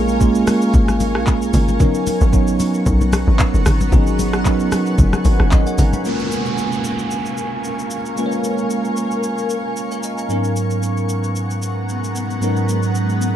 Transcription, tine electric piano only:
Already playing: G#3 A#3 C#4 F4 G4 G#4
0.20 G#3 A#3 C#4 F4 A#4
1.80 F#3 B3 C#4 D#4 A#4
2.33 F#3 B3 C#4 D#4 C#5
3.92 F#3 B3 C#4 D#4 G#4
4.45 F#3 B3 C#4 D#4 A#4
5.52 A#4 D#5
5.67 C#5 F#5
5.79 F5 A#5
5.93 F#5 B5
6.04 G#3 A#3 C#4 F4 A#4
8.16 G#3 A#3 C#4 F4 B4
8.26 C#5
9.92 A#4 F5
10.04 D#5 G#5
10.18 F5 A#5
10.28 G#2 F#3 B3 C#4 D#4 A#4
12.41 G#2 F#3 B3 C#4 D#4 A#4

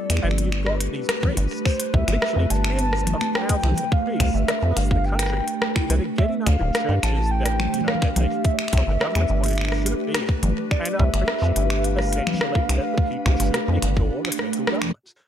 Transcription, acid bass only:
0.10 E2
0.24 G1
1.37 G1
1.94 C2
2.08 G1
2.36 F2
2.50 G1
3.64 C2
4.20 C2
4.34 G1
4.63 F2
4.77 G1
5.90 C2
6.47 D2
6.61 D1
6.89 G2
7.03 A1
8.16 C2
8.73 C2
8.87 G1
9.16 E2
9.30 G1
10.43 G1
10.99 C2
11.14 G1
11.42 F2
11.56 G1
12.69 C2
13.26 C2
13.40 G1
13.68 F2
13.82 G1

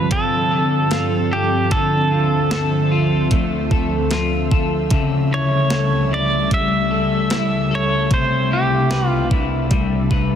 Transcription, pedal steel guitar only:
Already playing: B4
0.12 A4
1.33 G4
1.72 A4
5.34 C#5
6.14 D5
6.54 E5
7.75 C#5
8.14 C5
8.53 G4
9.08 F4

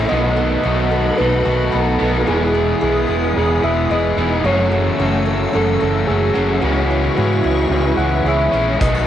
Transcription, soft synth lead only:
Already playing: E5
0.09 D#5
1.18 B4
1.74 A4
2.28 G#4
2.82 G#4
3.64 E5
3.91 D#5
4.46 C#5
5.55 A4
6.07 G#4
6.61 F#4
7.17 F#4
7.97 F#5
8.28 E5
8.81 D#5

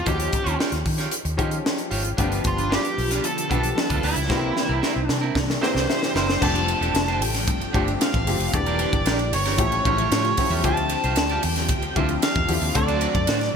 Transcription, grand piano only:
0.05 F3 C#4 D#4 F#4
0.13 G4
1.37 F3 C#4 D#4 G4
2.18 F3 A3 D4 G4
2.24 B3
3.49 F3 B3 D4 G4
4.28 E3 A#3 C4 F#4
4.36 G4
5.62 E3 A#3 C4 G4 G5
5.89 E5
6.41 F3 A3 C4 D4 G4
7.74 F3 A3 C4 D4 G4
8.27 F3 A3 C4 D4 G4
8.54 E3 G3 A#3 D4 G4
9.57 F3 A3 C#4 E4 G4
9.85 F3 A3 C#4 E4 G4
10.38 F3 A3 C#4 E4 G4
10.63 F3 C4 D4 E4 G4
11.96 F3 C4 D4 E4 G4
12.48 F3 C4 D4 E4 G4
12.74 F#3 A3 C4 D4 A4

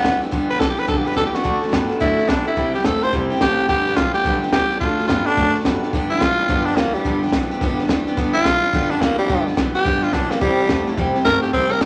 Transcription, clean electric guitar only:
0.03 G2 E3
0.32 G2 D3
0.60 G2 E3
0.88 G2 D3
1.16 G2 E3
1.44 D3 A3
1.72 D3 B3
2.01 D3 A3
2.29 D3 B3
2.57 C3 G3
2.85 C3 A3
3.13 C3 G3
3.41 C3 A3
3.69 G2 D3
3.97 G2 E3
4.25 G2 D3
4.53 G2 E3
4.82 D3 A3
5.09 D3 B3
5.37 D3 A3
5.65 D3 B3
5.93 G2 D3
6.21 G2 E3
6.48 G2 D3
6.77 G2 E3
7.05 G2 D3
7.33 G2 E3
7.61 G2 D3
7.89 G2 E3
8.17 G2 D3
8.45 G2 E3
8.73 G2 D3
9.01 G2 E3
9.29 G2 D3
9.57 G2 E3
9.85 G2 D3
10.13 G2 E3
10.41 C3 G3
10.69 C3 A3
10.97 C3 G3
11.26 C3 A3
11.54 C3 G3
11.82 C3 A3

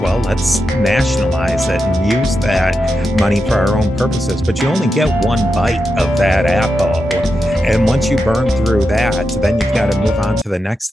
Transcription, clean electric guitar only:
0.03 C4 E4 G4
0.09 A4
0.97 C4 E4 G4 A4
1.58 C4 E4 G4
1.64 A4
2.52 C4 E4 G4
2.59 A4
3.46 C4 E4
3.50 G4 C5
4.59 C4 E4 G4 A4
5.03 E3 C4
5.07 G4 A4
5.97 C4 E4 G4 A4
6.58 C4 E4
6.62 G4 A4
7.52 C4 E4
7.57 G4 A4
8.46 C4 E4
8.51 G4 C5
9.73 C4 E4 G4 A4
10.02 A#3 C#4
10.06 F4 A#4

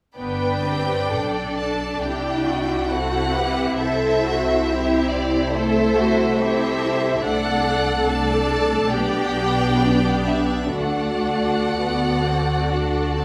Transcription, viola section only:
0.16 B3 D4
0.65 C4
1.10 D4
1.57 D4
2.89 C4 E4
3.78 C4
4.68 E4
5.54 A3
5.97 A3
6.39 C4 E4
7.25 A3 D4
8.08 A3 D4
8.91 B3 D4
10.77 A3 D4
11.75 B3
12.23 C4
12.71 D4
13.18 C4

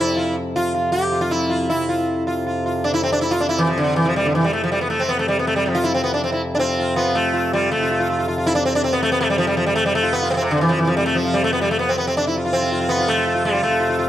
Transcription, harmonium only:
Already playing: F2 C3
1.69 F2 C3
7.73 F2 C3
13.62 F2 C3

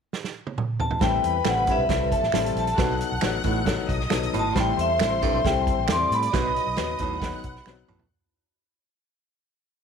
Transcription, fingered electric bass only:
1.01 A1
1.24 E2
1.45 A1
1.78 B1
1.89 C2
2.22 A1
2.33 A1
2.55 A#1
2.78 B1
3.12 B1
3.22 A1
3.44 A1
3.89 B1
4.12 B1
4.34 G#1
4.55 A1
4.78 E2
5.00 A1
5.32 B1
5.45 C2
5.78 A1
5.89 E2
6.11 A2
6.34 B1
6.67 B1
6.78 D#2
7.00 D#2
7.44 B1
7.66 B1
7.88 A#1

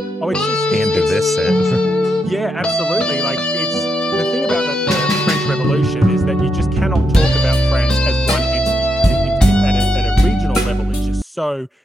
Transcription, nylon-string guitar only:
Already playing: G3 B3 D4 G4
0.32 D3
0.71 A3
1.10 D4
1.47 F#3
1.85 E4
2.04 F#4
2.24 A3
2.60 E3
2.98 B3
3.36 E4
3.74 B3
4.12 G4
4.50 B3
4.87 D3
5.26 A3
5.64 D4
6.01 F#3
6.39 F#4
6.77 A3
7.14 C3
7.52 E4
7.89 A3
8.28 E4
8.66 A3
9.04 E4
9.42 G3
9.80 F#4
10.18 D4
10.55 F#4
10.93 D4

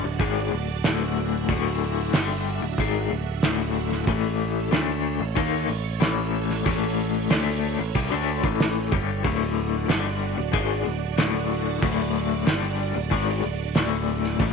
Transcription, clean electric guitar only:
0.04 D2 A2
0.19 G#2 D#3 G#3
0.52 D2 A2
0.84 D2 A2 D3
1.49 D2 A2 D3
2.13 G2 D3 G3
2.62 D2 A2
2.79 G#2 D#3 G#3
3.11 D2 A2
3.43 D2 A2 D3
4.07 A2 E3 A3
4.71 D3 A3 D4
5.20 A2 E3
5.35 D#3 A#3 D#4
5.68 A2 E3
6.00 A2 E3 A3
6.65 A2 E3 A3
7.30 D3 A3 D4
7.79 A2 E3
7.95 C3 G3
8.10 D3 A3 D4
8.44 A2 E3 A3
8.92 G2 D3 G3
9.23 D2 A2 D3
9.88 G2 D3 G3
10.37 D2 A2
10.52 G#2 D#3 G#3
10.85 D2 A2
11.18 D2 A2 D3
11.82 D2 A2 D3
12.46 G2 D3 G3
12.95 D2 A2
13.10 G#2 D#3 G#3
13.43 D2 A2
13.75 D2 A2 D3
14.40 A2 E3 A3

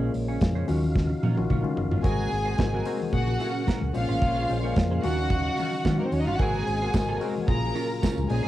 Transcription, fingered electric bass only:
0.15 A#1
0.41 F2
0.69 D#2
1.23 A#2
1.37 A#1
1.50 A#1
1.76 F#1
1.91 G1
2.04 G#1
2.32 G#1
2.59 G#1
3.13 A#1
3.82 C#2
3.95 A#1
4.09 A1
4.22 A#1
4.50 A#1
4.77 F2
5.04 D#2
5.85 D#3
6.12 D#2
6.26 G1
6.39 G#1
6.68 G#1
6.94 G#1
7.48 A#1
8.18 C#2
8.30 A#1

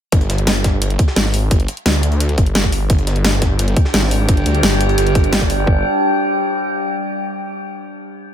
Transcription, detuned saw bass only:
0.12 G1
1.16 G#1
1.51 G1
1.86 D2
2.38 G1
2.90 G1
3.94 G#1
4.29 G1
4.46 D2
4.63 G1
4.98 G1
5.67 G1

